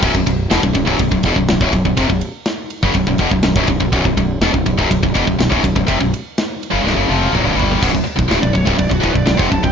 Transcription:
<<
  \new Staff \with { instrumentName = "Lead electric guitar" } { \time 4/4 \key c \lydian \tempo 4 = 123 r1 | r1 | r1 | r1 |
\key b \minor r4 r16 d''16 cis''16 e''16 d''16 fis'16 b'16 d''16 d''16 fis''16 a''16 g''16 | }
  \new Staff \with { instrumentName = "Distorted electric guitar" } { \clef bass \time 4/4 \key c \lydian <b,, fis,>16 <b,, fis,>16 <b,, fis,>8 <e, b,>16 <b,, fis,>16 <b,, fis,>16 <b,, fis,>16 <b,, fis,>16 <b,, fis,>16 <e, b,>16 <b,, fis,>16 <b,, fis,>16 <b,, fis,>16 <b,, fis,>16 <b,, fis,>16 | <eis, c>16 <b,, fis,>16 r4 r16 <fis, cis>16 <b,, fis,>16 <b,, fis,>16 <e, b,>16 <b,, fis,>16 <b,, fis,>16 <b,, fis,>16 <b,, fis,>16 <b,, fis,>16 | <b,, fis,>16 <b,, fis,>16 <b,, fis,>8 <e, b,>16 <b,, fis,>16 <b,, fis,>16 <b,, fis,>16 <b,, fis,>16 <b,, fis,>16 <e, b,>16 <b,, fis,>16 <b,, fis,>16 <b,, fis,>16 <b,, fis,>16 <b,, fis,>16 | <eis, c>16 <b,, fis,>16 r4 r16 <fis, cis>16 <c, g,>16 <fis, cis>16 <eis, c eis>8 <b,, fis,>16 <c, g,>16 <g, d g>8 |
\key b \minor <b,, fis,>16 <b,, fis,>16 r16 <b,, fis,>16 <d, a,>16 <b,, fis,>16 <b,, fis,>16 <c, g,>16 <b,, fis,>16 <b,, fis,>16 <d, a,>16 <b,, fis,>16 <b,, fis,>16 <eis, c>16 <b,, fis,>16 <b,, fis,>16 | }
  \new Staff \with { instrumentName = "Fingered electric bass" } { \clef bass \time 4/4 \key c \lydian b,,,16 b,,,16 b,,,8 e,,16 b,,,16 b,,,16 b,,,16 b,,,16 b,,,16 e,,16 b,,,16 b,,,16 b,,,16 b,,,16 b,,,16 | eis,,16 b,,,16 r4 r16 fis,,16 b,,,16 b,,,16 e,,16 b,,,16 b,,,16 b,,,16 b,,,16 b,,,16 | b,,,16 b,,,16 b,,,8 e,,16 b,,,16 b,,,16 b,,,16 b,,,16 b,,,16 e,,16 b,,,16 b,,,16 b,,,16 b,,,16 b,,,16 | eis,,16 b,,,16 r4 r16 fis,,16 c,,16 fis,,16 eis,,8 b,,,16 c,,16 g,,8 |
\key b \minor b,,,16 b,,,16 r16 b,,,16 d,,16 b,,,16 b,,,16 c,,16 b,,,16 b,,,16 d,,16 b,,,16 b,,,16 eis,,16 b,,,16 b,,,16 | }
  \new DrumStaff \with { instrumentName = "Drums" } \drummode { \time 4/4 <cymc bd>16 bd16 <bd cymr>8 <cymr sn>16 bd16 <bd cymr>16 bd16 <bd cymr>16 bd16 <bd cymr>16 bd16 <cymr sn>16 bd16 <bd cymr>16 bd16 | <bd cymr>16 bd16 cymr8 <cymr sn>8 cymr16 bd16 <bd cymr>16 bd16 <bd cymr>16 bd16 <cymr sn>16 bd16 <bd cymr>16 bd16 | <bd cymr>16 bd16 <bd cymr>8 <cymr sn>16 bd16 <bd cymr>16 bd16 <bd cymr>16 bd16 <bd cymr>16 bd16 <cymr sn>16 bd16 <bd cymr>16 bd16 | <bd cymr>16 bd16 cymr8 <cymr sn>8 cymr8 sn8 tommh16 tommh16 toml8 tomfh16 tomfh16 |
<cymc bd>16 bd16 cymc16 bd16 <cymc sn>16 bd16 <cymc bd>16 bd16 <cymc bd>16 bd16 <cymc bd>16 bd16 <cymc sn>16 bd16 <cymc bd>16 bd16 | }
>>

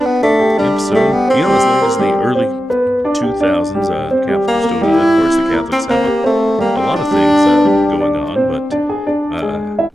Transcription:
<<
  \new Staff \with { instrumentName = "Grand piano" } { \time 4/4 \key c \major \tempo 4 = 170 <b b'>8 <d' d''>8 <g' g''>8 <d' d''>4 <g g'>4 <c' c''>8 | <g g'>4 <bes bes'>8 <g g'>4 <c' c''>4 <b b'>8~ | <b b'>8 <d' d''>8 <g' g''>8 <d' d''>4 <g g'>4 <c' c''>8 | <g g'>4 <bes bes'>8 <g g'>4 <c' c''>4 <bes bes'>8~ |
<bes bes'>8 <c' c''>8 <g' g''>8 <c' c''>4 <g g'>4 <d' d''>8 | <g g'>4 <b b'>8 <g g'>4 <d' d''>4 <c' c''>8~ | <c' c''>8 <d' d''>8 <gis' gis''>8 <d' d''>4 <gis gis'>4 <e' e''>8 | }
  \new Staff \with { instrumentName = "Tenor saxophone" } { \time 4/4 \key c \major b8 a4 g4 a8 b8 c'8~ | c'2~ c'8 r4. | r1 | r8 bes4 e'2~ e'8 |
c'8 bes4 a4 bes8 c'8 d'8~ | d'2~ d'8 r4. | r1 | }
>>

